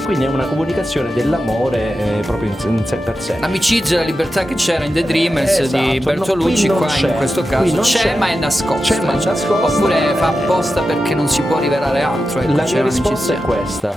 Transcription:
Already playing: D2 D4 A4
0.13 D3 F3 A3 F4
0.27 snare
0.40 A1 D5, concert bass drum, snare
0.68 D3 F3 A3 F4, snare
0.82 snare
0.96 D2, concert bass drum, snare
1.09 snare
1.23 D3 F3 A3 F4, snare
1.50 A1 F4, concert bass drum, snare
1.64 snare
1.78 D3 F3 A3 F4, snare
2.05 A#1 D4 A#4, concert bass drum, snare, crash
2.32 D3 G3 A#3 F4
2.46 C5, snare
2.59 A#1 A#3 D5, concert bass drum, snare
2.87 D3 G3 A#3 C4 F4, snare
3.01 snare
3.14 A#1 C#4 A#4, concert bass drum, snare
3.28 snare
3.41 C#3 G3 A#3 D4 F4, snare
3.68 C2 C4 A4, concert bass drum, snare
3.83 snare
3.96 C3 G3 A#3 E4, snare
4.10 G4
4.23 F2 A3 F4, concert bass drum, snare
4.50 C3 F3 A3 F4
4.64 snare
4.78 C2 A#3, concert bass drum, snare
5.05 C3 F3 A3 F4, snare
5.19 snare
5.32 F2 A3, concert bass drum, snare
5.59 C3 F3 A3 F4
5.87 C2 G3, concert bass drum, snare
6.14 C3 F3 A3 F4
6.29 A3
6.40 F2 F3 C4 D4 A4 F5 A5, concert bass drum, snare, crash
6.69 A3 C4 F4
6.82 snare
6.95 C2 D4 G4 G5, concert bass drum, snare
7.23 A3 C4 F4, snare
7.37 snare
7.50 F2 A3 F4 A4 F5, concert bass drum, snare
7.64 snare
7.77 A3 C4 F4, snare
7.91 G4 G5
8.04 C2 F4 A4 F5, concert bass drum, snare
8.19 snare
8.32 A3 C4 F4, snare
8.59 D2 F3 A3 F4 A4 F5 A5, concert bass drum, snare
8.86 A3 D4 F4
9.00 snare
9.13 A1 A4 D5 F5 D6, concert bass drum, snare
9.41 A3 D4 F4, snare
9.54 snare
9.68 D2 D4, concert bass drum, snare
9.81 snare
9.95 A3 D4 E4 F4, snare
10.22 A1 F4, concert bass drum, snare
10.36 snare
10.49 A3 D4 F4, snare
10.76 A#1 F3 G3 D4 G4 A#4 F5 A#5, concert bass drum, snare, crash
11.04 G3 D4 F4
11.17 snare
11.30 A#1 C4 A4 A5, concert bass drum, snare
11.57 G3 D4 F4, snare
11.72 snare
11.84 A#1 A#3 G4 F5 G5, concert bass drum, snare
11.99 snare
12.12 G3 A#3 C#4 F4, snare
12.39 A#1 A4 A5, concert bass drum, snare
12.54 snare
12.66 G3 C#4 F4, snare
12.80 G4 G5
12.93 C2 F3 A3 A4 C5 F5 C6, concert bass drum, snare
13.22 A3 C4 F4
13.35 snare
13.49 C2 D4, concert bass drum, snare
13.76 A3 C4 F4, snare

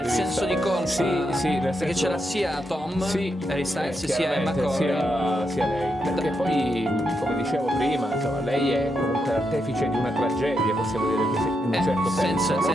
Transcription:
0.08 D#2 F#5
0.40 D#5
0.50 F#3 B3 B4 C#5
0.74 D#5
0.98 C#2 G#3 C#4 B4 F5
1.33 G#5
1.45 F#2 F#5
1.96 F#3 C#4 A#4
2.95 F#2
3.42 F#3 C#4 A#4
4.12 D#5
4.35 F#2 C#5
4.77 F#3 C#4 A4 D5
4.98 E5
5.19 F#3 C#4 A4 F#5
5.61 C#2 G#5
5.81 F#5
6.01 F#3 C#4 A4 A5
6.24 G#5
6.45 F#3 C#4 A4 F#5
6.86 G#2 F5
7.06 G#5
7.26 B3 C#4 G#4 F5
7.47 F#5
7.68 B3 C#4 G#4 G#5
7.80 F#5
8.12 C#3 F5
8.54 B3 C#4 G#4 F5
8.96 B3 C#4 G#4 C#5
9.15 G#5
9.35 A2 E5
9.74 A3 C#4 F#4 F#5
9.94 G#5
10.16 A3 C#4 F#4 A5
10.57 A2 B5
10.77 A5
10.98 A3 C#4 F#4 C#6
11.18 B5
11.37 A3 C#4 F#4 A5
11.77 F#2 A5
11.97 C#6
12.17 A3 C#4 F#4 A5
12.37 B5
12.58 A3 C#4 F#4 C#6
12.68 B5

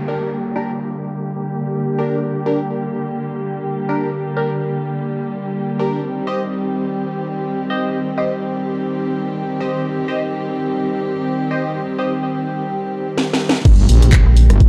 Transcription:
Already playing: D3 G3 A#3 G4, downlifter
0.08 D4 G4 A#4
0.56 D4 G4 A#4
1.98 D4 G4 A#4
2.46 D4 G4 A#4
3.89 D4 G4 A#4
4.37 D4 G4 A#4
5.79 D4 G4 A#4
6.03 D#3 C4 G4
6.27 G4 C5 D#5
7.70 G4 C5 D#5
8.18 G4 C5 D#5
9.60 G4 C5 D#5
10.08 G4 C5 D#5
11.51 G4 C5 D#5
11.98 G4 C5 D#5
13.18 snare
13.33 snare
13.49 snare
13.65 G1 D3 G3 A#3 G4, kick, closed hi-hat, crash, impact
13.89 A#1, open hi-hat
14.02 closed hi-hat
14.13 kick, clap, closed hi-hat
14.26 A#1
14.37 open hi-hat
14.50 G1, cross-stick, closed hi-hat
14.60 kick, closed hi-hat

